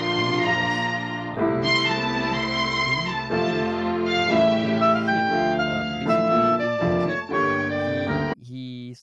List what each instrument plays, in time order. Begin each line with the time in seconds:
Already playing: grand piano A#1 A#2 D3 F3 A#3 F4, double bass A#1, string section A#3 D4 F4, violin section C6
0.43 violin section A#5
1.37 grand piano C2 C3 G3 A3 E4, double bass C2, string section A3 C4 E4
1.64 violin section C6
1.88 violin section A5
2.34 violin section C6
3.07 violin section A5
3.30 grand piano F2 C3 F3 A3 F4, double bass F2, string section A3 C4 F4, violin section A5
4.06 violin section F5
4.28 grand piano A1 A2 C#3 G3 A3, double bass A1, string section A3 C#4 G4, violin section E5
4.32 grand piano E4
4.81 bandoneon E5
4.95 bandoneon F5
5.08 bandoneon G5
5.29 double bass D2, grand piano D2 D3 F3 A3, violin section F5
5.33 grand piano F4
5.59 bandoneon F5
6.05 grand piano A1 A2 D3 F3 A3 F4, double bass A1, bandoneon E5
6.31 double bass A#1, grand piano A#1 A#2 D3 F3 A#3 F4, violin section A5
6.59 bandoneon D5
6.81 grand piano F1 F2 D3 F3 A#3 F4, double bass F1
7.08 bandoneon C#5
7.29 grand piano G1 G2 D3 G3 A#3, double bass G1, violin section G5
7.33 grand piano G4, bandoneon C#5
7.70 bandoneon D5
8.06 grand piano D2 D3 G3 A#3 G4, double bass D2, bandoneon A#4